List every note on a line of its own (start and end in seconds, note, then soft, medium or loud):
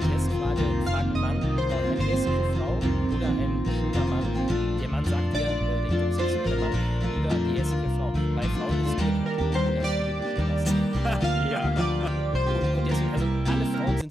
0.00 0.36 F1 medium
0.00 0.29 F2 medium
0.00 0.30 C3 medium
0.00 0.26 D#3 medium
0.00 0.28 A#3 medium
0.00 0.29 C4 medium
0.00 0.30 F4 medium
0.27 0.56 D#3 medium
0.27 0.56 A#3 medium
0.27 0.57 C4 medium
0.27 0.57 F4 medium
0.45 0.56 A#1 medium
0.56 0.81 C2 medium
0.56 0.85 F2 medium
0.56 0.86 C3 medium
0.56 0.83 D#3 medium
0.56 0.84 A#3 medium
0.56 0.85 C4 medium
0.56 0.86 F4 medium
0.84 1.09 F1 medium
0.84 0.99 D#3 soft
0.84 0.98 A#3 medium
0.84 0.97 C4 medium
0.84 0.96 F4 medium
0.84 0.99 F5 loud
0.97 1.40 D#3 soft
0.97 1.41 A#3 medium
0.97 1.41 C4 medium
0.97 1.41 F4 medium
1.14 1.37 F1 medium
1.14 1.58 D#5 medium
1.41 1.87 C2 medium
1.41 1.69 D#3 medium
1.41 1.70 A#3 medium
1.41 1.70 C4 medium
1.41 1.70 F4 medium
1.58 1.99 C5 medium
1.69 1.84 F2 medium
1.69 1.84 C3 medium
1.69 1.84 D#3 medium
1.69 1.85 A#3 medium
1.69 1.83 C4 medium
1.69 1.82 F4 medium
1.84 1.94 D#3 soft
1.84 1.96 A#3 soft
1.84 1.97 C4 medium
1.84 1.98 F4 medium
1.96 2.21 G1 medium
1.96 2.11 D#3 medium
1.96 2.11 A#3 medium
1.96 2.10 C4 medium
1.96 2.09 F4 medium
2.00 2.51 C5 medium
2.10 2.25 D#3 soft
2.10 2.25 A#3 medium
2.10 2.26 C4 soft
2.10 2.25 F4 medium
2.25 2.60 F1 loud
2.25 2.53 F2 medium
2.25 2.54 C3 medium
2.25 2.52 D#3 medium
2.25 2.53 A#3 medium
2.25 2.54 C4 medium
2.25 2.55 F4 medium
2.53 2.81 D#3 medium
2.53 2.82 A#3 soft
2.53 2.82 C4 medium
2.53 2.82 F4 medium
2.68 2.79 A#1 medium
2.81 3.05 C2 medium
2.81 3.10 F2 medium
2.81 3.10 C3 medium
2.81 3.08 D#3 medium
2.81 3.09 A#3 medium
2.81 3.10 C4 medium
2.81 3.11 F4 medium
3.09 3.33 A#1 medium
3.09 3.24 D#3 medium
3.09 3.23 A#3 medium
3.09 3.23 C4 medium
3.09 3.21 F4 medium
3.22 3.63 D#3 medium
3.22 3.65 A#3 medium
3.22 3.66 C4 medium
3.22 3.65 F4 medium
3.38 3.61 A1 medium
3.65 3.89 A#1 medium
3.65 3.92 D#3 medium
3.65 3.93 A#3 medium
3.65 3.93 C4 medium
3.65 3.94 F4 medium
3.93 4.17 F1 medium
3.93 4.08 F2 medium
3.93 4.08 C3 medium
3.93 4.08 D#3 medium
3.93 4.07 A#3 medium
3.93 4.06 C4 medium
3.93 4.06 F4 medium
4.07 4.20 D#3 medium
4.07 4.21 A#3 medium
4.07 4.22 C4 medium
4.07 4.21 F4 medium
4.21 4.45 A1 medium
4.21 4.36 D#3 medium
4.21 4.35 A#3 medium
4.21 4.34 C4 medium
4.21 4.33 F4 medium
4.34 4.48 D#3 soft
4.34 4.49 A#3 medium
4.34 4.49 C4 medium
4.34 4.49 F4 medium
4.48 4.84 A#1 medium
4.48 4.77 A#2 medium
4.48 4.76 F3 medium
4.48 4.77 A3 medium
4.48 4.78 D4 loud
4.48 4.78 F4 loud
4.77 5.04 F3 medium
4.77 5.05 A3 medium
4.77 5.05 D4 medium
4.77 5.05 F4 medium
4.92 5.03 D2 medium
5.04 5.28 F2 medium
5.04 5.33 A#2 medium
5.04 5.31 F3 medium
5.04 5.32 A3 medium
5.04 5.33 D4 medium
5.04 5.34 F4 medium
5.32 5.56 A#1 medium
5.32 5.47 F3 medium
5.32 5.48 A3 medium
5.32 5.48 D4 medium
5.32 5.45 F4 medium
5.32 6.21 D5 loud
5.47 5.89 A3 soft
5.47 5.89 D4 medium
5.47 5.89 F4 medium
5.61 5.84 A#1 medium
5.89 6.34 F2 medium
5.89 6.17 F3 medium
5.89 6.17 A3 medium
5.89 6.18 D4 medium
5.89 6.18 F4 medium
6.16 6.31 A#2 medium
6.16 6.32 F3 medium
6.16 6.32 A3 medium
6.16 6.31 D4 medium
6.16 6.29 F4 medium
6.16 6.45 C5 medium
6.30 6.44 A3 soft
6.30 6.45 D4 soft
6.30 6.45 F4 medium
6.44 6.68 A1 medium
6.44 6.59 F3 medium
6.44 6.60 A3 medium
6.44 6.59 D4 medium
6.44 6.57 F4 medium
6.44 8.38 A#4 medium
6.58 6.72 A3 soft
6.58 6.73 D4 medium
6.58 6.73 F4 medium
6.72 7.07 A#1 loud
6.72 7.01 A#2 medium
6.72 6.99 F3 medium
6.72 7.00 A3 medium
6.72 7.02 D4 medium
6.72 7.02 F4 medium
7.00 7.29 F3 medium
7.00 7.30 A3 medium
7.00 7.30 D4 medium
7.00 7.30 F4 medium
7.16 7.30 D2 medium
7.29 7.52 F2 medium
7.29 7.58 A#2 medium
7.29 7.55 F3 medium
7.29 7.57 A3 medium
7.29 7.57 D4 medium
7.29 7.58 F4 medium
7.56 7.80 D2 loud
7.56 7.71 F3 medium
7.56 7.72 A3 medium
7.56 7.71 D4 medium
7.56 7.70 F4 medium
7.71 8.14 D4 medium
7.71 8.13 F4 medium
7.86 8.08 C2 medium
8.14 8.36 D2 medium
8.14 8.41 F3 soft
8.14 8.41 A3 medium
8.14 8.41 D4 medium
8.14 8.42 F4 medium
8.41 8.53 A1 loud
8.41 8.56 A#2 medium
8.41 8.56 F3 medium
8.41 8.56 A3 medium
8.41 8.55 D4 medium
8.41 8.53 F4 medium
8.54 8.70 A3 soft
8.54 8.70 D4 medium
8.54 8.69 F4 medium
8.69 8.92 D2 medium
8.69 8.83 F3 medium
8.69 8.84 A3 medium
8.69 8.84 D4 medium
8.69 8.82 F4 medium
8.83 8.99 A3 medium
8.83 8.99 D4 medium
8.83 8.98 F4 medium
8.98 9.20 D#2 medium
8.98 9.40 D#3 medium
8.98 9.40 G3 loud
8.98 9.40 A#3 medium
8.98 9.40 D4 medium
8.98 9.37 G4 medium
9.26 9.55 A#4 medium
9.38 10.20 D#2 loud
9.38 9.53 D4 medium
9.38 9.53 G4 medium
9.42 9.52 A#3 soft
9.52 9.67 D#3 medium
9.52 9.67 G3 medium
9.52 9.68 A#3 medium
9.52 9.67 D4 medium
9.52 9.65 G4 medium
9.52 9.81 C5 medium
9.66 9.80 A#3 soft
9.66 9.81 D4 soft
9.66 9.81 G4 soft
9.80 10.23 G3 medium
9.80 10.24 A#3 medium
9.80 10.23 D4 medium
9.80 10.21 G4 medium
9.80 11.27 D5 loud
10.22 10.35 A#3 soft
10.22 10.37 D4 soft
10.22 10.37 G4 medium
10.35 10.83 D#2 loud
10.35 10.65 G3 medium
10.35 10.65 A#3 medium
10.35 10.66 D4 medium
10.35 10.66 G4 medium
10.65 10.93 D#3 medium
10.65 10.92 G3 medium
10.65 10.92 A#3 medium
10.65 10.93 D4 medium
10.65 10.94 G4 medium
10.93 11.17 C2 medium
10.93 11.21 G3 medium
10.93 11.20 A#3 medium
10.93 11.22 D4 medium
10.93 11.22 G4 medium
11.21 11.45 D2 loud
11.21 11.63 D3 medium
11.21 11.63 F3 medium
11.21 11.64 A#3 medium
11.21 11.63 F4 medium
11.21 11.61 G4 medium
11.21 11.80 F5 loud
11.62 12.30 D2 loud
11.62 11.76 A#3 soft
11.62 11.77 F4 soft
11.62 11.77 G4 soft
11.76 12.05 D3 medium
11.76 12.03 F3 medium
11.76 12.04 A#3 medium
11.76 12.05 F4 medium
11.76 12.06 G4 medium
11.76 12.36 D5 loud
12.04 12.47 F3 medium
12.04 12.47 A#3 medium
12.04 12.47 F4 medium
12.04 12.45 G4 medium
12.34 12.56 C2 medium
12.34 12.92 C5 medium
12.46 12.60 A#3 soft
12.46 12.62 F4 soft
12.46 12.61 G4 medium
12.61 13.06 D2 medium
12.61 12.75 F3 medium
12.61 12.76 A#3 medium
12.61 12.76 F4 medium
12.61 12.74 G4 medium
12.75 12.90 A#3 soft
12.75 12.90 F4 soft
12.75 12.89 G4 soft
12.89 13.17 D3 medium
12.89 13.16 F3 medium
12.89 13.17 A#3 medium
12.89 13.18 F4 medium
12.89 13.18 G4 medium
12.89 13.30 A#4 medium
13.17 13.62 C2 medium
13.17 13.45 G3 medium
13.17 13.45 A#3 medium
13.17 13.46 E4 medium
13.21 13.47 G4 medium
13.45 13.87 C3 medium
13.45 13.88 G3 medium
13.45 13.88 A#3 loud
13.45 13.88 E4 medium
13.45 13.86 G4 loud
13.74 14.01 A#4 medium
13.87 14.01 C2 medium
13.87 14.00 A#3 soft
13.87 14.01 E4 soft
13.87 14.01 G4 medium